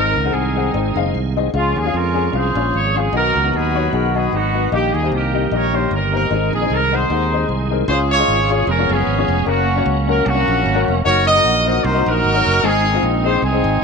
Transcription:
Already playing: fingered electric bass G#1, upright piano G#2 C4 D#4 G#4 D#5, tonewheel organ D#3 G#3 C4 G#4, horn section D#4 A#4
0.16 fingered electric bass C#2
0.24 upright piano C4 D#4 G#4 F#5
0.34 fingered electric bass C2, horn section C4 D#4 G#4
0.56 upright piano C4 D#4 G#4 F#5
0.74 fingered electric bass G#1, upright piano C4 D#4 G#4 D#5
0.95 fingered electric bass F#1, upright piano C4 D#4 G#4 F5, tonewheel organ D#5
1.14 fingered electric bass C2, tonewheel organ F5
1.36 upright piano C4 D#4 G#4 D#5, tonewheel organ F#5
1.53 fingered electric bass C#2, upright piano C#3 C#4 F4 G#4 F5, tonewheel organ F3 G#3 C#4 G#4, horn section G#3 C#4 F4
1.76 fingered electric bass D#2, horn section G#4
1.84 upright piano C#4 F4 G#4 F5
1.94 fingered electric bass F2, horn section C#4 F4 A#4
2.14 upright piano C#4 F4 G#4 G#5
2.32 fingered electric bass C2, upright piano C#4 F4 G#4 F5, horn section F4 G#4 C5
2.55 fingered electric bass A#1, upright piano C#4 F4 G#4 C#5
2.74 fingered electric bass G#1, horn section C#5
2.95 upright piano C#4 F4 G#4 F5, horn section G#4
3.12 fingered electric bass B1, upright piano B2 B3 D#4 F#4 D#5, tonewheel organ D#3 F#3 B3 F4, horn section D#4 F#4 A#4
3.18 tonewheel organ F#4
3.35 fingered electric bass C#2
3.43 upright piano B3 D#4 F#4 B4
3.54 fingered electric bass D#2, horn section B3 D#4 G#4
3.74 upright piano B3 D#4 F#4 C#5
3.92 fingered electric bass B1, upright piano B3 D#4 F#4 G#4, horn section D#4 F#4 A#4
4.14 upright piano B3 D#4 F#4 D#5, horn section G#4
4.33 fingered electric bass G#1, horn section B3 D#4 F#4
4.54 upright piano B3 D#4 F#4 B4
4.72 fingered electric bass A#1, upright piano A#2 A#3 D#4 G4 D#5, tonewheel organ D#3 G3 A#3 G4, horn section A#3 D#4 G4
4.94 fingered electric bass D#2, horn section G#4
5.02 upright piano A#3 D#4 G4 C5
5.12 fingered electric bass C2, horn section D#4 G4 A#4
5.33 upright piano A#3 D#4 G4 D#5
5.51 fingered electric bass A#1, upright piano A#3 D#4 G4 D#5, horn section G4 A#4 C#5
5.73 upright piano A#3 D#4 G4 C#5, horn section C5
5.91 fingered electric bass G1, horn section A#4
6.12 upright piano A#3 D#4 G4 C5, horn section D#4 A#4
6.30 fingered electric bass G#1, upright piano G#2 C4 D#4 G#4 D#5, tonewheel organ D#3 G#3 C4 F#4
6.36 tonewheel organ G#4
6.53 fingered electric bass A#1, horn section G#4
6.61 upright piano C4 D#4 G#4 D#5
6.70 fingered electric bass C2, horn section A#4
6.92 upright piano C4 D#4 G#4 F#5, horn section C5
6.96 horn section D#4 G#4
7.10 fingered electric bass D#2, upright piano C4 D#4 G#4 F#5
7.32 upright piano C4 D#4 G#4 D#5
7.49 fingered electric bass C2
7.70 upright piano C4 D#4 G#4 A#4
7.88 fingered electric bass C#2, upright piano C#3 F4 G#4 C#5, tonewheel organ G#3 C#4 E4, horn section F4 G#4 C5
7.93 tonewheel organ F4
8.11 horn section F4 G#4 C#5
8.19 upright piano F4 G#4 D#5
8.28 fingered electric bass G#1
8.49 upright piano F4 G#4 C#5, horn section C#5
8.67 fingered electric bass F1, tonewheel organ F3 G#3 B3 C#4 G#4, horn section C#4 A#4
8.78 upright piano B3 C#4 F4 G#4 C#5
8.89 fingered electric bass F#1, horn section B3 C#4 G#4
9.07 fingered electric bass G#1
9.17 upright piano B3 C#4 F4 G#4 C#5
9.28 fingered electric bass F1
9.45 fingered electric bass F#1, tonewheel organ F#3 A#3 C#4, horn section A#3 C#4 F#4, upright piano C#4 F#4 A#4
9.76 upright piano C#4 F#4 C#5
9.86 fingered electric bass C#2
10.07 upright piano C#4 F#4 A#4, horn section A#4
10.26 fingered electric bass C2, horn section A#3 C#4 F#4
10.35 upright piano C#4 F#4 A#4
10.48 fingered electric bass A#1
10.66 fingered electric bass G#1
10.75 upright piano C#4 F#4 A#4
10.88 fingered electric bass F1
11.04 fingered electric bass F#1, tonewheel organ F3 A#3 D#4, upright piano D#4 F#4 A#4, horn section F#4 A#4 C#5
11.10 tonewheel organ F#3
11.26 horn section F#4 A#4 D#5
11.35 upright piano D#4 F#4 A#4
11.44 fingered electric bass A#1
11.65 upright piano D#4 F#4 C5, horn section D#5
11.84 fingered electric bass C2, horn section D#4 F#4 C5
11.94 upright piano D#4 F#4 C5
12.06 fingered electric bass A#1, horn section D#4 F#4 A#4
12.24 fingered electric bass G#1
12.34 upright piano D#4 F#4 C#5
12.46 fingered electric bass F#1
12.63 fingered electric bass G#1, upright piano G#2 C4 D#4 G#4, tonewheel organ G#3 C4 D#4, horn section C4 D#4 G#4
12.93 upright piano C4 D#4 F4
13.03 fingered electric bass A#1
13.24 upright piano C4 D#4 G#4, horn section C5
13.42 fingered electric bass C2, horn section C4 D#4 G#4
13.53 upright piano C4 D#4 G#4
13.64 fingered electric bass G#1

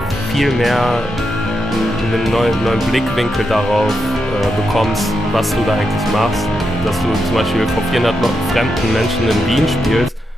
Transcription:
0.10 picked electric bass A1, distorted electric guitar A2 E3 A3, kick, crash
0.37 distorted electric guitar A2 E3 A3, kick
0.51 kick
0.64 distorted electric guitar A2 E3 A3, snare, open hi-hat
0.91 distorted electric guitar A2 E3 A3
1.17 distorted electric guitar A2 E3 A3, clean electric guitar C#4, kick, open hi-hat
1.44 picked electric bass A1, distorted electric guitar A2 E3 A3
1.71 picked electric bass A1, distorted electric guitar A2 E3 A3, snare, open hi-hat
1.98 distorted electric guitar A2 E3 A3, clean electric guitar E4, kick
2.11 picked electric bass A2
2.26 picked electric bass C2, distorted electric guitar C3 G3 C4, kick, open hi-hat
2.53 distorted electric guitar C3 G3 C4, kick
2.67 kick
2.80 distorted electric guitar C3 G3 C4, snare, open hi-hat
3.08 distorted electric guitar C3 G3 C4
3.34 distorted electric guitar C3 G3 C4, kick, open hi-hat
3.62 distorted electric guitar C3 G3 C4
3.88 distorted electric guitar C3 G3 C4, snare, open hi-hat
4.02 picked electric bass C2
4.15 distorted electric guitar C3 G3 C4, picked electric bass C3, clean electric guitar E4, kick
4.43 picked electric bass G#1, distorted electric guitar G#2 D#3 G#3, kick, open hi-hat
4.70 distorted electric guitar G#2 D#3 G#3, kick
4.84 kick
4.97 distorted electric guitar G#2 D#3 G#3, snare, open hi-hat
5.25 distorted electric guitar G#2 D#3 G#3
5.51 distorted electric guitar G#2 D#3 G#3, clean electric guitar C4, kick, open hi-hat
5.78 picked electric bass G#1, distorted electric guitar G#2 D#3 G#3
6.06 picked electric bass G#1, distorted electric guitar G#2 D#3 G#3, snare, open hi-hat
6.33 distorted electric guitar G#2 D#3 G#3, clean electric guitar D#4, kick
6.46 picked electric bass F#1
6.60 picked electric bass F1, distorted electric guitar F2 C3 F3, kick, open hi-hat
6.87 distorted electric guitar F2 C3 F3, clean electric guitar A3, kick
7.01 kick
7.14 distorted electric guitar F2 C3 F3, snare, open hi-hat
7.40 distorted electric guitar F2 C3 F3, clean electric guitar A3
7.68 distorted electric guitar F2 C3 F3, clean electric guitar C4, kick, open hi-hat
7.95 distorted electric guitar F2 C3 F3
8.21 picked electric bass G1, distorted electric guitar F2 C3 F3, clean electric guitar A3, snare, open hi-hat
8.49 picked electric bass F1, distorted electric guitar F2 C3 F3, clean electric guitar F4, kick
8.76 picked electric bass E1, distorted electric guitar E2 B2 E3, string section E3 E4 G#4 B4 B5, kick, crash
9.03 distorted electric guitar E2 B2 E3, ride
9.17 picked electric bass E1
9.30 distorted electric guitar E2 B2 E3, snare, ride
9.57 picked electric bass C#2, distorted electric guitar E2 B2 E3, kick, ride
9.84 picked electric bass C#2, distorted electric guitar E2 B2 E3, kick, ride

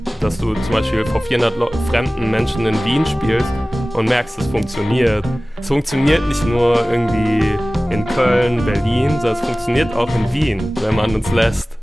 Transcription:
0.05 snare, closed hi-hat, muted conga
0.22 analog synth bass E2, clean electric guitar G3, kick, closed hi-hat, high conga
0.39 analog synth bass A#1, muted clean electric guitar stroke, closed hi-hat, low conga
0.55 analog synth bass B1, overdriven electric guitar G3 D4 E4 A#4, clean electric guitar G3, closed hi-hat, high conga
0.71 analog synth bass C2, clean electric guitar C4, alto saxophone C5, kick, closed hi-hat, muted conga
0.89 muted clean electric guitar stroke, closed hi-hat, muted conga
1.04 analog synth bass C2, clean electric guitar A#3, kick, snare, closed hi-hat, high conga
1.23 alto saxophone A#4, closed hi-hat
1.39 muted clean electric guitar stroke, snare, closed hi-hat
1.72 analog synth bass D2, clean electric guitar A#3, alto saxophone G4, closed hi-hat, low conga
1.89 clean electric guitar C4, closed hi-hat
2.06 kick, closed hi-hat
2.22 analog synth bass C2, clean electric guitar G3, snare, muted conga
2.39 analog synth bass C2, muted clean electric guitar stroke, kick, closed hi-hat, high conga
2.55 clean electric guitar A#3, closed hi-hat, high conga
2.72 overdriven electric guitar G3 D4 E4 C5, clean electric guitar G3, snare, closed hi-hat, muted conga
2.89 overdriven electric guitar G3 D4 E4 A#4, high conga
3.06 analog synth bass D2, muted clean electric guitar stroke, closed hi-hat, low conga
3.22 analog synth bass B1, clean electric guitar A#3, closed hi-hat, high conga
3.39 analog synth bass C2, horn section A#3 G4 D5, clean electric guitar C4, kick, closed hi-hat
3.55 muted clean electric guitar stroke, high conga
3.72 analog synth bass C2, clean electric guitar A#3, snare, closed hi-hat, high conga
3.90 closed hi-hat
4.06 muted clean electric guitar stroke, snare, closed hi-hat, muted conga
4.23 muted conga
4.39 analog synth bass C2, clean electric guitar A#3, kick, closed hi-hat, low conga
4.57 clean electric guitar G3, closed hi-hat
4.74 overdriven electric guitar G3 D4 E4 A#4, closed hi-hat
4.90 analog synth bass C3, clean electric guitar A#3, muted conga
5.07 muted clean electric guitar stroke, kick, closed hi-hat, high conga
5.24 analog synth bass C3, clean electric guitar A#3, closed hi-hat, high conga
5.57 clean electric guitar G3
5.75 muted clean electric guitar stroke
5.91 clean electric guitar G3, overdriven electric guitar G3 D4 E4 A#4
6.07 analog synth bass G1, clean electric guitar G3, alto saxophone D4, kick, crash
6.24 muted clean electric guitar stroke, closed hi-hat
6.40 clean electric guitar A#3, kick, closed hi-hat, high conga
6.56 alto saxophone F4, closed hi-hat
6.74 muted clean electric guitar stroke, snare, closed hi-hat, muted conga
6.92 analog synth bass A#1, muted conga
7.08 analog synth bass A#1, clean electric guitar A#3, closed hi-hat, low conga
7.25 clean electric guitar B3, closed hi-hat
7.39 alto saxophone G4, kick, closed hi-hat, low conga
7.59 clean electric guitar G3, snare
7.75 analog synth bass F2, muted clean electric guitar stroke, kick, closed hi-hat, high conga
7.87 alto saxophone F4
7.92 clean electric guitar A#3, closed hi-hat, high conga
8.06 overdriven electric guitar G3 B3 F4 B4, clean electric guitar G3, alto saxophone F4, closed hi-hat
8.10 snare
8.24 analog synth bass G2, overdriven electric guitar G3 B3 F4 A#4, muted conga, high conga
8.42 muted clean electric guitar stroke, closed hi-hat, low conga
8.56 analog synth bass F#1, clean electric guitar A#3, alto saxophone D4, closed hi-hat, high conga
8.72 analog synth bass G1, clean electric guitar G3, alto saxophone F4, kick, closed hi-hat, muted conga
8.92 muted clean electric guitar stroke, muted conga
9.09 clean electric guitar A#3, closed hi-hat, high conga
9.26 closed hi-hat
9.41 muted clean electric guitar stroke, snare, closed hi-hat
9.59 analog synth bass G1, closed hi-hat
9.75 analog synth bass G1, clean electric guitar A#3, closed hi-hat, low conga
9.92 clean electric guitar B3, closed hi-hat
10.08 analog synth bass B1, overdriven electric guitar G3 B3 F4 A#4, closed hi-hat, muted conga, low conga
10.24 clean electric guitar G3, snare, closed hi-hat
10.42 muted clean electric guitar stroke, kick, closed hi-hat, high conga
10.59 clean electric guitar A#3, closed hi-hat, high conga
10.75 snare, closed hi-hat
10.91 analog synth bass A#1, overdriven electric guitar G3 B3 F4 A#4, clean electric guitar G3, kick, closed hi-hat, high conga
11.08 analog synth bass F1, muted clean electric guitar stroke, closed hi-hat, low conga
11.24 analog synth bass F#1, clean electric guitar F3, overdriven electric guitar G3 B3 F4 A#4, closed hi-hat, high conga
11.42 analog synth bass G1, clean electric guitar G3, kick, closed hi-hat, muted conga

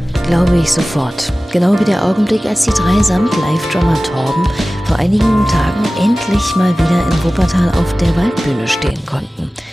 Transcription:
Already playing: upright bass B1
0.14 upright bass C2, upright piano C3 A#3 D4 F4, kick, closed hi-hat
0.46 upright piano C3 A#3 D4 F4, kick, closed hi-hat
0.79 snare, closed hi-hat
1.11 open hi-hat
1.29 upright bass D2, kick
1.73 upright piano C3 A#3 D4 F4
2.68 upright bass G1, upright piano G2 F3 C4 A4, vibraphone D6, kick, closed hi-hat
3.00 kick, closed hi-hat
3.16 upright piano G2 F3 C4 A4
3.31 vibraphone C6, snare, closed hi-hat
3.62 horn section F3 D4 A4, closed hi-hat
3.80 upright bass B1, upright piano G2 F3 C4 A4, vibraphone A5, kick
3.94 upright piano G2 F3 C4 A4, closed hi-hat
4.26 vibraphone B5, closed hi-hat
4.44 upright bass A1, kick, closed hi-hat
4.58 upright bass G1, snare, closed hi-hat
4.89 upright bass B1, kick, closed hi-hat
5.19 upright bass C2, upright piano C3 A#3 D4 F4, vibraphone C6, kick, closed hi-hat
5.51 upright piano C3 A#3 D4 F4, kick, closed hi-hat
5.84 vibraphone A#5, snare, closed hi-hat
6.16 horn section G3 F4 A#4, closed hi-hat
6.34 upright bass D2, vibraphone D6, kick
6.48 closed hi-hat
6.78 upright piano C3 A#3 D4 F4, kick, closed hi-hat
6.98 upright bass C2
7.11 upright bass A#1, snare, closed hi-hat
7.41 upright bass F#1, kick, snare, closed hi-hat
7.73 upright bass G1, upright piano G2 F3 C4 A4, kick, closed hi-hat
8.05 kick, closed hi-hat
8.22 upright piano G2 F3 C4 A4
8.37 snare, closed hi-hat
8.68 horn section F3 D4 A4, closed hi-hat
8.85 upright bass B1, upright piano G2 F3 C4 A4, kick

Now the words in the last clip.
Glaube ich sofort. Genau wie der Augenblick, als die drei samt Live-Drummer Torben vor einigen Tagen endlich mal wieder in Wuppertal auf der Waldbühne stehen konnten.